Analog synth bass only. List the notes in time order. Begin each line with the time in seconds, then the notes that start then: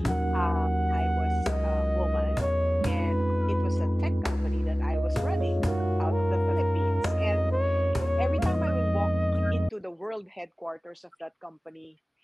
0.06 D#2
1.46 C#2
2.37 E2
2.85 F2
4.25 C#2
5.17 F2
5.64 F#2
7.04 F2
7.96 E2
8.43 F2